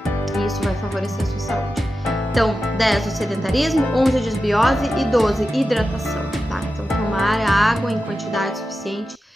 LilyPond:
<<
  \new Staff \with { instrumentName = "String section" } { \time 4/4 \key a \minor \tempo 4 = 105 << { d'''2.~ d'''8 e'''8~ | e'''1~ | e'''1~ | e'''1 | } \\ { <g' d'' b''>2.~ <g' d'' b''>8 <a' e'' c'''>8~ | <a' e'' c'''>1 | <a' e'' d'''>1 | <a' e'' c'''>1 | } >> }
  \new Staff \with { instrumentName = "Grand piano" } { \time 4/4 \key a \minor <b g' d''>8 <b g' b'>4. r8 <b g' f''>4 <c' a' e''>8~ | <c' a' e''>8 <c' a' e''>4. r8 <c' a' b' c''>4 r8 | <d' f' e''>8 <d' f' g'>4. r8 <f d' e''>4 r8 | <c' a' e''>8 <c' a' e''>4. r8 <c' a' d''>4 r8 | }
  \new Staff \with { instrumentName = "Grand piano" } { \clef bass \time 4/4 \key a \minor <g, d>4. r2 <a, e>8~ | <a, e>4 r2. | a,4. r2 r8 | <a, e>4. r2 r8 | }
  \new Staff \with { instrumentName = "Steel-string acoustic guitar" } { \time 4/4 \key a \minor <g, d g b d' g'>8 <g b d' g'>8 <g b d' g'>4 <g, d g b d' g'>8 <g b d' g'>4 <c' e' a'>8 | <a, e c' e' a'>8 <c' e' a'>8 <e c' e' a'>4 <a, e c' e' a'>8 <c' e' a'>4. | <d f a d' e'>8 <a d' e'>8 <f a d' e'>8 <a d' e'>8 <d f a d' e'>8 <a d' e'>4 <a d' e'>8 | <a, e a c' e'>8 <a c' e'>8 <e a c' e'>4 <a, e a c' e'>8 <a c' e'>4. | }
  \new Staff \with { instrumentName = "Fingered electric bass" } { \clef bass \time 4/4 \key a \minor g,,8 g,,8 g,,8 g,8 g,,8 g,,8 g,,8 a,,8~ | a,,8 a,,8 a,,8 a,8 a,,8 a,,8 a,,8 a,,8 | d,8 d,8 d,8 d8 d,8 d,8 d,8 d,8 | a,,8 a,,8 a,,8 a,8 r2 | }
  \new DrumStaff \with { instrumentName = "Drums" } \drummode { \time 4/4 <hh bd>8 hh8 <hc hh bd sn>8 hh16 <hh tomfh>16 <hh bd>8 hh8 <hc hh bd sn>8 <hh tomfh>8 | <hh bd>8 hh8 <hc hh bd sn>8 hh16 <hh tomfh>16 <hh bd>8 hh8 <hc hh bd sn>8 <hh tomfh>8 | <hh bd>8 hh8 <hc hh bd sn>8 hh16 <hh tomfh>16 <hh bd>8 hh8 <hc hh bd sn>8 <hh tomfh>8 | <hh bd>8 hh16 hh16 <hc hh bd sn>8 hh16 <hh tomfh>16 r4 r4 | }
>>